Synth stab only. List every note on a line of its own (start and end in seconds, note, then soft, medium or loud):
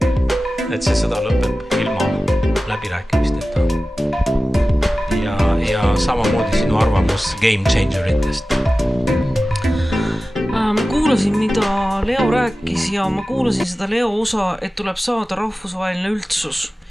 0.01 0.16 B3 medium
0.01 0.16 C4 medium
0.01 0.16 E4 medium
0.58 0.84 B3 medium
0.58 0.85 C4 medium
0.58 0.85 E4 medium
0.86 1.01 A3 loud
0.86 1.01 C4 medium
0.86 1.01 G4 loud
1.30 1.68 A3 medium
1.30 1.68 C4 medium
1.30 1.68 G4 medium
1.71 1.98 A3 medium
1.71 1.98 C4 medium
1.71 1.98 G4 medium
2.00 2.14 A3 loud
2.00 2.14 C4 medium
2.00 2.15 G4 loud
2.43 2.56 A3 medium
2.43 2.56 C4 medium
2.43 2.56 G4 medium
3.13 3.65 A3 medium
3.13 3.65 D4 medium
3.13 3.66 F4 loud
4.54 4.69 A3 medium
4.54 4.69 D4 medium
4.54 4.69 F4 medium
5.11 5.37 A3 medium
5.11 5.37 D4 medium
5.11 5.38 F4 medium
5.39 5.54 G3 medium
5.39 5.54 D4 medium
5.39 5.54 E4 loud
5.83 6.21 G3 medium
5.83 6.21 D4 medium
5.83 6.21 E4 medium
6.24 6.50 G3 medium
6.24 6.51 D4 medium
6.24 6.51 E4 medium
6.52 6.67 G3 loud
6.52 6.67 D4 medium
6.52 6.67 E4 loud
6.96 7.09 G3 medium
6.96 7.09 D4 medium
6.96 7.09 E4 medium
7.66 8.18 B3 loud
7.66 8.18 C4 medium
7.66 8.18 E4 loud
9.07 9.22 B3 medium
9.07 9.22 C4 medium
9.07 9.22 E4 medium
9.64 9.90 B3 medium
9.64 9.90 C4 medium
9.64 9.90 E4 medium
9.92 10.07 A3 medium
9.92 10.07 C4 medium
9.92 10.07 G4 loud
10.35 10.74 A3 medium
10.35 10.74 C4 medium
10.35 10.74 G4 medium
10.77 11.03 A3 medium
10.77 11.03 C4 medium
10.77 11.04 G4 medium
11.05 11.20 A3 medium
11.05 11.20 C4 medium
11.05 11.20 G4 loud
11.49 11.62 A3 medium
11.49 11.62 C4 medium
11.49 11.62 G4 medium
12.18 12.71 A3 medium
12.18 12.71 D4 medium
12.18 12.71 F4 loud
13.60 13.64 A3 medium
13.60 13.64 D4 medium
13.60 13.64 F4 medium